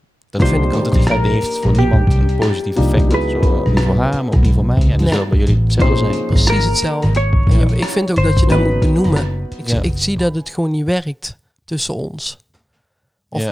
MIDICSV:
0, 0, Header, 1, 6, 480
1, 0, Start_track
1, 0, Tempo, 674157
1, 283, Time_signature, 4, 2, 24, 8
1, 9492, End_track
2, 0, Start_track
2, 0, Title_t, "Clean electric guitar"
2, 0, Program_c, 0, 27
2, 299, Note_on_c, 0, 72, 100
2, 742, Note_off_c, 0, 72, 0
2, 791, Note_on_c, 0, 70, 85
2, 1270, Note_off_c, 0, 70, 0
2, 1272, Note_on_c, 0, 67, 75
2, 2238, Note_on_c, 0, 71, 78
2, 2245, Note_off_c, 0, 67, 0
2, 3632, Note_off_c, 0, 71, 0
2, 4140, Note_on_c, 0, 72, 86
2, 4623, Note_off_c, 0, 72, 0
2, 4626, Note_on_c, 0, 70, 93
2, 5103, Note_off_c, 0, 70, 0
2, 5105, Note_on_c, 0, 73, 101
2, 5819, Note_off_c, 0, 73, 0
2, 5821, Note_on_c, 0, 72, 77
2, 6059, Note_off_c, 0, 72, 0
2, 6066, Note_on_c, 0, 71, 85
2, 7466, Note_off_c, 0, 71, 0
2, 9492, End_track
3, 0, Start_track
3, 0, Title_t, "Upright piano"
3, 0, Program_c, 1, 0
3, 271, Note_on_c, 1, 53, 50
3, 279, Note_on_c, 1, 58, 49
3, 288, Note_on_c, 1, 62, 48
3, 297, Note_on_c, 1, 63, 50
3, 302, Note_on_c, 1, 67, 60
3, 422, Control_c, 1, 64, 127
3, 1928, Note_off_c, 1, 53, 0
3, 1932, Note_off_c, 1, 58, 0
3, 1937, Note_off_c, 1, 62, 0
3, 1941, Note_off_c, 1, 63, 0
3, 1944, Note_off_c, 1, 67, 0
3, 1964, Note_on_c, 1, 53, 52
3, 1967, Note_on_c, 1, 58, 46
3, 1971, Note_on_c, 1, 62, 45
3, 1974, Note_on_c, 1, 63, 47
3, 1979, Note_on_c, 1, 67, 54
3, 2193, Note_on_c, 1, 54, 57
3, 2196, Note_off_c, 1, 63, 0
3, 2200, Note_on_c, 1, 59, 50
3, 2203, Note_off_c, 1, 53, 0
3, 2204, Note_off_c, 1, 58, 0
3, 2207, Note_off_c, 1, 62, 0
3, 2207, Note_on_c, 1, 63, 50
3, 2211, Note_off_c, 1, 67, 0
3, 2212, Control_c, 1, 64, 0
3, 2215, Note_on_c, 1, 64, 51
3, 2225, Note_on_c, 1, 68, 59
3, 2329, Control_c, 1, 64, 127
3, 4089, Note_off_c, 1, 54, 0
3, 4092, Note_off_c, 1, 59, 0
3, 4096, Note_off_c, 1, 63, 0
3, 4100, Note_off_c, 1, 64, 0
3, 4105, Note_off_c, 1, 68, 0
3, 4113, Note_on_c, 1, 53, 59
3, 4122, Note_on_c, 1, 58, 49
3, 4131, Note_on_c, 1, 61, 50
3, 4132, Control_c, 1, 64, 0
3, 4140, Note_on_c, 1, 63, 55
3, 4146, Note_on_c, 1, 67, 46
3, 4193, Note_off_c, 1, 67, 0
3, 4194, Note_on_c, 1, 68, 59
3, 4275, Control_c, 1, 64, 127
3, 6009, Note_off_c, 1, 53, 0
3, 6014, Note_off_c, 1, 58, 0
3, 6018, Note_off_c, 1, 61, 0
3, 6023, Note_off_c, 1, 63, 0
3, 6031, Note_on_c, 1, 54, 55
3, 6039, Note_on_c, 1, 58, 39
3, 6048, Note_on_c, 1, 61, 47
3, 6050, Note_off_c, 1, 68, 0
3, 6051, Control_c, 1, 64, 0
3, 6057, Note_on_c, 1, 63, 50
3, 6065, Note_on_c, 1, 71, 63
3, 6085, Note_on_c, 1, 59, 51
3, 6100, Note_off_c, 1, 58, 0
3, 6155, Control_c, 1, 64, 127
3, 7254, Note_on_c, 1, 83, 64
3, 7390, Note_off_c, 1, 83, 0
3, 7405, Note_on_c, 1, 80, 61
3, 7481, Note_off_c, 1, 80, 0
3, 7492, Note_on_c, 1, 78, 68
3, 7629, Note_off_c, 1, 78, 0
3, 7640, Note_on_c, 1, 77, 55
3, 7928, Note_off_c, 1, 54, 0
3, 7937, Note_off_c, 1, 61, 0
3, 7941, Note_off_c, 1, 63, 0
3, 7942, Note_off_c, 1, 77, 0
3, 7945, Note_off_c, 1, 71, 0
3, 7955, Note_off_c, 1, 59, 0
3, 7972, Control_c, 1, 64, 0
3, 9492, End_track
4, 0, Start_track
4, 0, Title_t, "Fingered electric bass"
4, 0, Program_c, 2, 33
4, 293, Note_on_c, 2, 36, 88
4, 489, Note_off_c, 2, 36, 0
4, 670, Note_on_c, 2, 34, 78
4, 946, Note_off_c, 2, 34, 0
4, 1174, Note_on_c, 2, 34, 72
4, 1440, Note_off_c, 2, 34, 0
4, 1484, Note_on_c, 2, 36, 78
4, 1684, Note_off_c, 2, 36, 0
4, 1982, Note_on_c, 2, 36, 74
4, 2219, Note_off_c, 2, 36, 0
4, 2219, Note_on_c, 2, 37, 95
4, 2413, Note_off_c, 2, 37, 0
4, 2611, Note_on_c, 2, 35, 72
4, 2879, Note_off_c, 2, 35, 0
4, 3094, Note_on_c, 2, 35, 80
4, 3360, Note_off_c, 2, 35, 0
4, 3406, Note_on_c, 2, 37, 80
4, 3606, Note_off_c, 2, 37, 0
4, 3903, Note_on_c, 2, 33, 86
4, 4136, Note_off_c, 2, 33, 0
4, 4136, Note_on_c, 2, 34, 94
4, 4331, Note_off_c, 2, 34, 0
4, 4512, Note_on_c, 2, 32, 79
4, 4787, Note_off_c, 2, 32, 0
4, 5011, Note_on_c, 2, 32, 73
4, 5279, Note_off_c, 2, 32, 0
4, 5327, Note_on_c, 2, 34, 81
4, 5526, Note_off_c, 2, 34, 0
4, 5815, Note_on_c, 2, 31, 82
4, 6011, Note_off_c, 2, 31, 0
4, 6055, Note_on_c, 2, 32, 86
4, 6251, Note_off_c, 2, 32, 0
4, 6447, Note_on_c, 2, 30, 76
4, 6716, Note_off_c, 2, 30, 0
4, 6934, Note_on_c, 2, 30, 77
4, 7245, Note_off_c, 2, 30, 0
4, 7245, Note_on_c, 2, 32, 80
4, 7445, Note_off_c, 2, 32, 0
4, 9492, End_track
5, 0, Start_track
5, 0, Title_t, "Muted fingered electric bass strokes"
5, 1018, Note_on_c, 9, 29, 41
5, 1090, Note_off_c, 9, 29, 0
5, 2943, Note_on_c, 9, 29, 44
5, 3014, Note_off_c, 9, 29, 0
5, 4859, Note_on_c, 9, 29, 42
5, 4930, Note_off_c, 9, 29, 0
5, 6775, Note_on_c, 9, 29, 42
5, 6846, Note_off_c, 9, 29, 0
5, 9492, End_track
6, 0, Start_track
6, 0, Title_t, "Drums"
6, 284, Note_on_c, 9, 36, 104
6, 288, Note_on_c, 9, 42, 65
6, 355, Note_off_c, 9, 36, 0
6, 359, Note_off_c, 9, 42, 0
6, 522, Note_on_c, 9, 42, 61
6, 593, Note_off_c, 9, 42, 0
6, 660, Note_on_c, 9, 36, 85
6, 680, Note_on_c, 9, 37, 27
6, 731, Note_off_c, 9, 36, 0
6, 751, Note_off_c, 9, 37, 0
6, 761, Note_on_c, 9, 37, 111
6, 766, Note_on_c, 9, 42, 74
6, 832, Note_off_c, 9, 37, 0
6, 838, Note_off_c, 9, 42, 0
6, 1013, Note_on_c, 9, 42, 49
6, 1084, Note_off_c, 9, 42, 0
6, 1157, Note_on_c, 9, 42, 30
6, 1162, Note_on_c, 9, 37, 30
6, 1229, Note_off_c, 9, 42, 0
6, 1233, Note_off_c, 9, 37, 0
6, 1244, Note_on_c, 9, 42, 65
6, 1316, Note_off_c, 9, 42, 0
6, 1376, Note_on_c, 9, 36, 83
6, 1447, Note_off_c, 9, 36, 0
6, 1475, Note_on_c, 9, 36, 84
6, 1502, Note_on_c, 9, 42, 58
6, 1547, Note_off_c, 9, 36, 0
6, 1573, Note_off_c, 9, 42, 0
6, 1629, Note_on_c, 9, 42, 31
6, 1701, Note_off_c, 9, 42, 0
6, 1722, Note_on_c, 9, 37, 97
6, 1729, Note_on_c, 9, 42, 66
6, 1793, Note_off_c, 9, 37, 0
6, 1800, Note_off_c, 9, 42, 0
6, 1968, Note_on_c, 9, 42, 63
6, 2039, Note_off_c, 9, 42, 0
6, 2118, Note_on_c, 9, 36, 86
6, 2132, Note_on_c, 9, 42, 31
6, 2189, Note_off_c, 9, 36, 0
6, 2203, Note_off_c, 9, 42, 0
6, 2211, Note_on_c, 9, 42, 69
6, 2282, Note_off_c, 9, 42, 0
6, 2440, Note_on_c, 9, 36, 82
6, 2442, Note_on_c, 9, 42, 58
6, 2511, Note_off_c, 9, 36, 0
6, 2513, Note_off_c, 9, 42, 0
6, 2605, Note_on_c, 9, 37, 27
6, 2676, Note_off_c, 9, 37, 0
6, 2685, Note_on_c, 9, 37, 114
6, 2690, Note_on_c, 9, 42, 78
6, 2756, Note_off_c, 9, 37, 0
6, 2761, Note_off_c, 9, 42, 0
6, 2937, Note_on_c, 9, 42, 49
6, 3008, Note_off_c, 9, 42, 0
6, 3079, Note_on_c, 9, 42, 31
6, 3083, Note_on_c, 9, 37, 31
6, 3085, Note_on_c, 9, 36, 89
6, 3150, Note_off_c, 9, 42, 0
6, 3154, Note_off_c, 9, 36, 0
6, 3154, Note_off_c, 9, 37, 0
6, 3154, Note_on_c, 9, 36, 78
6, 3165, Note_on_c, 9, 42, 69
6, 3225, Note_off_c, 9, 36, 0
6, 3236, Note_off_c, 9, 42, 0
6, 3398, Note_on_c, 9, 36, 79
6, 3426, Note_on_c, 9, 42, 56
6, 3469, Note_off_c, 9, 36, 0
6, 3497, Note_off_c, 9, 42, 0
6, 3554, Note_on_c, 9, 42, 32
6, 3625, Note_off_c, 9, 42, 0
6, 3647, Note_on_c, 9, 37, 91
6, 3655, Note_on_c, 9, 42, 67
6, 3719, Note_off_c, 9, 37, 0
6, 3726, Note_off_c, 9, 42, 0
6, 3792, Note_on_c, 9, 36, 86
6, 3864, Note_off_c, 9, 36, 0
6, 3893, Note_on_c, 9, 42, 67
6, 3964, Note_off_c, 9, 42, 0
6, 4058, Note_on_c, 9, 42, 31
6, 4127, Note_on_c, 9, 36, 101
6, 4130, Note_off_c, 9, 42, 0
6, 4132, Note_on_c, 9, 42, 72
6, 4198, Note_off_c, 9, 36, 0
6, 4203, Note_off_c, 9, 42, 0
6, 4364, Note_on_c, 9, 42, 62
6, 4436, Note_off_c, 9, 42, 0
6, 4503, Note_on_c, 9, 36, 85
6, 4526, Note_on_c, 9, 37, 30
6, 4574, Note_off_c, 9, 36, 0
6, 4598, Note_off_c, 9, 37, 0
6, 4608, Note_on_c, 9, 37, 109
6, 4613, Note_on_c, 9, 42, 76
6, 4679, Note_off_c, 9, 37, 0
6, 4685, Note_off_c, 9, 42, 0
6, 4856, Note_on_c, 9, 42, 53
6, 4927, Note_off_c, 9, 42, 0
6, 5001, Note_on_c, 9, 42, 32
6, 5006, Note_on_c, 9, 37, 32
6, 5072, Note_off_c, 9, 42, 0
6, 5077, Note_off_c, 9, 37, 0
6, 5089, Note_on_c, 9, 42, 70
6, 5160, Note_off_c, 9, 42, 0
6, 5218, Note_on_c, 9, 36, 84
6, 5289, Note_off_c, 9, 36, 0
6, 5319, Note_on_c, 9, 36, 80
6, 5350, Note_on_c, 9, 42, 58
6, 5390, Note_off_c, 9, 36, 0
6, 5421, Note_off_c, 9, 42, 0
6, 5474, Note_on_c, 9, 42, 32
6, 5546, Note_off_c, 9, 42, 0
6, 5571, Note_on_c, 9, 37, 97
6, 5578, Note_on_c, 9, 42, 68
6, 5642, Note_off_c, 9, 37, 0
6, 5650, Note_off_c, 9, 42, 0
6, 5811, Note_on_c, 9, 42, 57
6, 5882, Note_off_c, 9, 42, 0
6, 5958, Note_on_c, 9, 36, 84
6, 5974, Note_on_c, 9, 42, 31
6, 6029, Note_off_c, 9, 36, 0
6, 6045, Note_off_c, 9, 42, 0
6, 6052, Note_on_c, 9, 42, 72
6, 6123, Note_off_c, 9, 42, 0
6, 6280, Note_on_c, 9, 36, 85
6, 6282, Note_on_c, 9, 42, 61
6, 6351, Note_off_c, 9, 36, 0
6, 6353, Note_off_c, 9, 42, 0
6, 6439, Note_on_c, 9, 42, 32
6, 6445, Note_on_c, 9, 37, 28
6, 6510, Note_off_c, 9, 42, 0
6, 6516, Note_off_c, 9, 37, 0
6, 6525, Note_on_c, 9, 37, 115
6, 6530, Note_on_c, 9, 42, 78
6, 6596, Note_off_c, 9, 37, 0
6, 6602, Note_off_c, 9, 42, 0
6, 6776, Note_on_c, 9, 42, 51
6, 6847, Note_off_c, 9, 42, 0
6, 6917, Note_on_c, 9, 42, 31
6, 6921, Note_on_c, 9, 37, 29
6, 6924, Note_on_c, 9, 36, 86
6, 6988, Note_off_c, 9, 42, 0
6, 6992, Note_off_c, 9, 36, 0
6, 6992, Note_on_c, 9, 36, 80
6, 6993, Note_off_c, 9, 37, 0
6, 7006, Note_on_c, 9, 42, 64
6, 7063, Note_off_c, 9, 36, 0
6, 7077, Note_off_c, 9, 42, 0
6, 7237, Note_on_c, 9, 36, 85
6, 7264, Note_on_c, 9, 42, 55
6, 7308, Note_off_c, 9, 36, 0
6, 7335, Note_off_c, 9, 42, 0
6, 7391, Note_on_c, 9, 42, 30
6, 7462, Note_off_c, 9, 42, 0
6, 9492, End_track
0, 0, End_of_file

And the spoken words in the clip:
Dat vind ik want ook. het heeft voor niemand een positief effect. Zowel niet voor haar, maar ook niet voor mij. En dat Nee. zal bij jullie hetzelfde zijn. Precies hetzelfde. En Ja. je, ik vind ook dat je dat moet benoemen. Ik, Ja. ik zie dat het gewoon niet werkt tussen ons. Of, Ja.